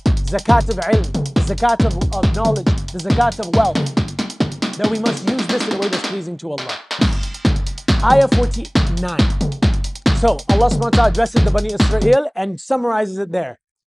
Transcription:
\new DrumStaff \with { instrumentName = "Drums" } \drummode { \time 4/4 \tempo 4 = 138 <hh bd sn>16 hh16 hho16 hh16 <hh bd sn toml>16 hh16 hho16 hh16 <hh bd sn>16 hh16 <hho toml>16 hh16 <hh bd sn>16 hh16 hho16 hh16 | <hh bd sn toml>16 hh16 <hho bd>16 hh16 <hh bd sn>16 hh16 <hho toml>16 hh16 <hh bd sn>16 hh16 hho16 hh16 <hh bd sn toml>16 hh16 hho16 hh16 | <hh bd sn>16 hh16 <hho sn toml>16 hh16 <hh bd sn>16 hh16 <hho sn>16 hh16 <hh bd sn toml>16 hh16 <hho sn>16 hh16 <hh bd sn>16 hh16 <hho sn toml>16 hh16 | <hh bd sn>16 <hh sn>16 <hho bd sn>16 <hh sn>16 <hh bd sn toml>16 <hh sn>16 <hho sn>16 <hh sn>16 r4 sn16 sn8 sn16 |
<cymc hh bd sn>16 hh16 hho16 hh16 <hh bd sn toml>16 hh16 hho16 hh16 <hh bd sn>16 hh16 <hho toml>16 hh16 <hh bd sn>16 hh16 hho16 hho16 | <hh bd sn toml>16 hh16 hho16 hh16 <hh bd sn>16 hh16 <hho toml>16 hho16 <hh bd sn>16 hh16 hho16 hh16 <hh bd sn toml>16 hh16 hho16 hh16 | <hh bd sn>16 hh16 <hho toml>16 hh16 <hh bd sn>16 hh16 hho16 hh16 <hh bd sn toml>16 hh16 hho16 hh16 <hh bd sn>16 hh16 <hho toml>16 hho16 | }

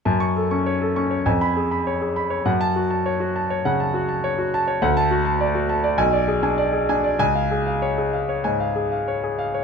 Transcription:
<<
  \new Staff \with { instrumentName = "Grand piano" } { \time 4/4 \key fis \minor \tempo 4 = 100 << { r16 cis'''8 r4. b''8 r4 r16 | r16 a''8 r2. r16 | r16 a''8 r4 r16 gis''8 r4. | gis''8 r2. r8 | } \\ { a''8 a'16 cis'''16 cis''16 a'16 cis'''16 cis''16 gis''8 gis'16 b''16 cis''16 gis'16 b''16 cis''16 | fis''8 fis'16 a''16 cis''16 fis'16 a''16 cis''16 fis''16 a''16 fis'16 a''16 cis''16 fis'16 a''16 cis''16 | fis''8 fis'16 a''16 d''16 fis'16 a''16 d''16 r16 d''16 gis'16 gis''16 d''16 gis'16 gis''16 d''16 | r16 eis''16 gis'16 eis''16 cis''16 gis'16 eis''16 cis''16 gis''16 eis''16 gis'16 eis''16 cis''16 gis'16 eis''16 cis''16 | } >> }
  \new Staff \with { instrumentName = "Grand piano" } { \clef bass \time 4/4 \key fis \minor fis,8. cis'8 r16 cis'8 eis,2 | fis,2 cis8 r4. | d,2 b,,8. d'8 r16 d'8 | cis,2 gis,8 r4. | }
>>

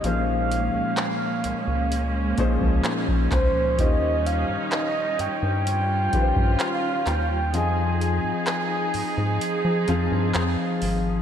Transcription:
<<
  \new Staff \with { instrumentName = "Soft synth lead" } { \time 4/4 \key bes \dorian \tempo 4 = 64 f''2. r8 c''8 | ees''8 f''8 ees''8 g''4. f''8 g''8 | aes''2. r4 | }
  \new Staff \with { instrumentName = "Grand piano" } { \time 4/4 \key bes \dorian <bes, f des' ees' aes' c''>4~ <bes, f des' ees' aes' c''>16 r4 r16 <bes, f des' ees' aes' c''>4 r8 | <ees des' f' g' c''>4~ <ees des' f' g' c''>16 r4 r16 <ees des' f' g' ces'' c''>4 r8 | <f c' f' aes' ees''>4~ <f c' f' aes' ees''>16 r4 r16 <f c' f' aes' f''>4 r8 | }
  \new Staff \with { instrumentName = "String section" } { \time 4/4 \key bes \dorian << { <bes des'>1 | ees'2 f'2 | <ees' aes'>1 | } \\ { aes1 | g1 | f1 | } >> }
  \new Staff \with { instrumentName = "Analog synth bass" } { \clef bass \time 4/4 \key bes \dorian bes,,8. r8. des,16 des,8. r16 des,16 r8 des,8 | ees,8. g,16 r8 g,16 g,8. g,16 g,16 r8 ees,8 | f,8. aes,16 r8 aes,16 aes,16 r16 f16 f,16 g,16 f,16 r16 aes,,8 | }
  \new DrumStaff \with { instrumentName = "Drums" } \drummode { \time 4/4 hh8 hh8 <hc hh>8 hh8 hh8 <hh bd>16 bd16 <hc hh>16 bd16 <hc hh bd>8 | <hh bd>8 hh8 <hc hh>8 hh8 hh8 <hh bd>16 bd16 <hc hh>8 <hc hh>8 | hh8 hh8 <hc hh>8 hho8 hh8 hh8 <hc hh>8 hho8 | }
>>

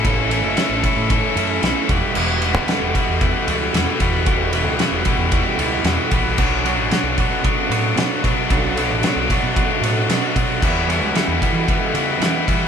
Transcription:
<<
  \new Staff \with { instrumentName = "Distorted electric guitar" } { \time 4/4 \key e \dorian \tempo 4 = 113 <cis' e' a'>8 <cis' e' a'>8 <cis' e' a'>8 <cis' e' a'>8 <cis' e' a'>8 <cis' e' a'>8 <cis' e' a'>8 <g b e'>8 | <g b e'>8 <g b e'>8 <g b e'>8 <g b e'>8 <g b e'>8 <g b e'>8 <g b e'>8 <g b e'>8 | <g b e'>8 <g b e'>8 <g b e'>8 <g b e'>8 <g b e'>8 <g b e'>8 <g b e'>8 <g b e'>8 | <fis b d'>8 <fis b d'>8 <fis b d'>8 <fis b d'>8 <fis b d'>8 <fis b d'>8 <fis b d'>8 <fis b d'>8 |
<fis b d'>8 <fis b d'>8 <fis b d'>8 <fis b d'>8 <fis b d'>8 <fis b d'>8 <fis b d'>8 <fis b d'>8 | <g b e'>8 <g b e'>8 <g b e'>8 <g b e'>8 <g b e'>8 <g b e'>8 <g b e'>8 <g b e'>8 | }
  \new Staff \with { instrumentName = "Clean electric guitar" } { \time 4/4 \key e \dorian <a, e a cis' e'>8 <a, e a cis' e'>8 <a, e a cis' e'>8 <a, e a cis' e'>8 <a, e a cis' e'>8 <a, e a cis' e'>8 <a, e a cis' e'>8 <e, b, e g b fis'>8 | <e, b, e g b fis'>8 <e, b, e g b fis'>8 <e, b, e g b fis'>8 <e, b, e g b fis'>8 <e, b, e g b fis'>8 <e, b, e g b fis'>8 <e, b, e g b fis'>8 <e, b, e g b fis'>8 | <e, b, e g b fis'>8 <e, b, e g b fis'>8 <e, b, e g b fis'>8 <e, b, e g b fis'>8 <e, b, e g b fis'>8 <e, b, e g b fis'>8 <e, b, e g b fis'>8 <e, b, e g b fis'>8 | <b, fis b d' fis' cis''>8 <b, fis b d' fis' cis''>8 <b, fis b d' fis' cis''>8 <b, fis b d' fis' cis''>8 <b, fis b d' fis' cis''>8 <b, fis b d' fis' cis''>8 <b, fis b d' fis' cis''>8 <b, fis b d' fis' cis''>8 |
<b, fis b d' fis' cis''>8 <b, fis b d' fis' cis''>8 <b, fis b d' fis' cis''>8 <b, fis b d' fis' cis''>8 <b, fis b d' fis' cis''>8 <b, fis b d' fis' cis''>8 <b, fis b d' fis' cis''>8 <b, fis b d' fis' cis''>8 | <e, e g b e' fis'>8 <e, e g b e' fis'>8 <e, e g b e' fis'>8 <e, e g b e' fis'>8 <e, e g b e' fis'>8 <e, e g b e' fis'>8 <e, e g b e' fis'>8 <e, e g b e' fis'>8 | }
  \new Staff \with { instrumentName = "Fingered electric bass" } { \clef bass \time 4/4 \key e \dorian a,,8. fis,,16 r16 a,,16 r16 a,8 r16 fis,8 b,,16 r16 e,,16 r16 | e,,8. cis,16 r16 e,,16 r16 e,8 r16 cis,8 e,16 r16 e,8 | e,,8. cis,16 r16 e,,16 r16 e,8 r16 cis,8 e,16 r16 ais,,8 | b,,8. a,,16 r16 b,,16 r16 b,8 r16 a,8 b,16 r16 b,8 |
b,,8. a,,16 r16 b,,16 r16 b,8 r16 a,8 b,16 r16 b,8 | e,8. cis,16 r16 e,16 r16 e8 r16 cis8 e16 r16 e8 | }
  \new DrumStaff \with { instrumentName = "Drums" } \drummode { \time 4/4 <bd cymr>8 cymr8 <cymr sn>8 <bd cymr>8 <bd cymr>8 cymr8 <cymr sn>8 <bd cymr>8 | cymc8 cymr8 <cymr sn>8 <bd cymr>8 <bd cymr>8 cymr8 <cymr sn>8 <bd cymr>8 | <bd cymr>8 cymr8 <cymr sn>8 <bd cymr>8 <bd cymr>8 cymr8 <cymr sn>8 <bd cymr>8 | <cymc bd>8 cymr8 <cymr sn>8 <bd cymr>8 <bd cymr>8 cymr8 <cymr sn>8 <bd cymr>8 |
<bd cymr>8 cymr8 <cymr sn>8 <bd cymr>8 <bd cymr>8 cymr8 <cymr sn>8 <bd cymr>8 | <cymc bd>8 cymr8 <cymr sn>8 <bd cymr>8 <bd cymr>8 cymr8 <cymr sn>8 <bd cymr>8 | }
>>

